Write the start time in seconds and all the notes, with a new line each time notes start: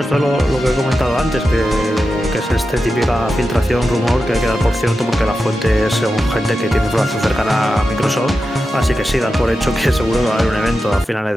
Already playing: G3 C4 D#4 C5
0.00 C3 G3 C4 D#4 C5
0.13 C3 G3 C4 D#4 F5 F6
0.39 D#2 D#3 G3 A#3 D#4 G4 A#4 D#5, kick, closed hi-hat, crash, cabasa
0.53 closed hi-hat, cabasa
0.66 D#1, open hi-hat, cabasa
0.79 D#3 A#3 D#4 G4 D#5, closed hi-hat, cabasa
0.92 D#2 D#5 D#6, kick, snare, clap, closed hi-hat, cabasa
1.06 closed hi-hat
1.19 D#1 D#3 A#3 D#4 G4 G5, open hi-hat, cabasa
1.32 closed hi-hat, cabasa
1.45 D#2 C5 C6, kick, closed hi-hat, cabasa
1.58 closed hi-hat
1.71 D#1 D#3 A#3 D#4 G4 C#5, open hi-hat, cabasa
1.84 closed hi-hat, cabasa
1.98 D#2 A#4 A#5, kick, snare, clap, closed hi-hat, cabasa
2.11 D#3 A#3 D#4 G4 D#5, closed hi-hat, cabasa
2.24 D#1 A#4 A#5, open hi-hat, cabasa
2.37 closed hi-hat, cabasa
2.50 F2 F3 G#3 C4 F4 G#4 A#4 C5 F5 A#5, kick, closed hi-hat, cabasa
2.63 closed hi-hat, cabasa
2.77 F1 G#4 G#5, open hi-hat, cabasa
2.90 F3 C4 F4 G#4 F5, closed hi-hat, cabasa
3.03 F2, kick, snare, clap, closed hi-hat, cabasa
3.16 closed hi-hat
3.29 F1 F3 C4 F4 G#4 G#5, snare, open hi-hat, cabasa
3.42 closed hi-hat, cabasa
3.55 F2, kick, closed hi-hat, cabasa
3.69 closed hi-hat
3.82 F1 F3 C4 F4 G#4 D#5, open hi-hat, cabasa
3.95 closed hi-hat, cabasa
4.08 F2, kick, snare, clap, closed hi-hat, cabasa
4.21 F3 C4 F4 G#4 F5, closed hi-hat, cabasa
4.34 F1 C5 C6, open hi-hat, cabasa
4.48 closed hi-hat, cabasa
4.61 A#1 A#2 A#3 C#4 F4 A#4 C#5 F5, kick, closed hi-hat, cabasa
4.74 closed hi-hat, cabasa
4.87 A#2, open hi-hat, cabasa
5.00 A#2 C#4 F4 A#4 F5, closed hi-hat, cabasa
5.13 A#1 C#5 C#6, kick, snare, clap, closed hi-hat, cabasa
5.27 closed hi-hat
5.40 A#2 C#4 F4 A#4 G#5, open hi-hat, cabasa
5.53 closed hi-hat, cabasa
5.66 A#1 C#5 C#6, kick, closed hi-hat, cabasa
5.79 closed hi-hat
5.92 A#2 C#4 F4 A#4 D#5, open hi-hat, cabasa
6.05 closed hi-hat, cabasa
6.19 A#1, kick, snare, clap, closed hi-hat, cabasa
6.32 A#2 C#4 F4 A#4 F5, closed hi-hat, cabasa
6.45 A#2, open hi-hat, cabasa
6.58 closed hi-hat, cabasa
6.71 C#2 C#3 G#3 C#4 F4 G#4 F5 F6, kick, closed hi-hat, cabasa
6.84 closed hi-hat, cabasa
6.97 C#3, open hi-hat, cabasa
7.11 C#3 C#4 F4 G#4 F5, closed hi-hat, cabasa
7.24 C#2 D#5 D#6, kick, snare, clap, closed hi-hat, cabasa
7.37 closed hi-hat
7.50 C#3 C#4 F4 G#4 A#5, snare, clap, open hi-hat, cabasa
7.63 closed hi-hat, cabasa
7.76 C#2 C#5 C#6, kick, closed hi-hat, cabasa
7.90 closed hi-hat, cabasa
8.03 C#3 C#4 F4 G#4 D#5, open hi-hat, cabasa
8.16 closed hi-hat, cabasa
8.29 C#2, kick, snare, clap, closed hi-hat, cabasa
8.42 C#3 C#4 F4 G#4 F5, closed hi-hat, cabasa
8.55 C#3 C#5 C#6, open hi-hat, cabasa
8.69 closed hi-hat, cabasa
8.82 D#2 D#3 G3 A#3 D#4 G4 A#4 D#5, kick, closed hi-hat, cabasa
8.95 closed hi-hat, cabasa
9.08 D#1, open hi-hat, cabasa
9.21 D#3 A#3 D#4 G4 D#5, closed hi-hat, cabasa
9.34 D#2 D#5 D#6, kick, snare, clap, closed hi-hat, cabasa
9.48 closed hi-hat
9.61 D#1 D#3 A#3 D#4 G4 G5, open hi-hat, cabasa
9.74 closed hi-hat, cabasa
9.87 D#2 D#5 D#6, kick, closed hi-hat, cabasa
10.00 closed hi-hat
10.13 D#1 D#3 A#3 D#4 G4 C#5, open hi-hat, cabasa
10.27 closed hi-hat, cabasa
10.40 D#2, kick, snare, clap, closed hi-hat, cabasa
10.53 D#3 A#3 D#4 G4 D#5, closed hi-hat, cabasa
10.66 D#1, open hi-hat, cabasa
10.79 closed hi-hat, cabasa
10.92 F2 F3 G#3 C4 F4 G#4 C5 F5 F6, kick, closed hi-hat, cabasa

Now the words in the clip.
esto es lo, que he comentado antes, que, que es este típica filtración, rumor que hay que dar por cierto, porque la fuente es gente que tiene información cercana a Microsoft. Así que sí, dar por hecho que seguro que va a haber un evento a finales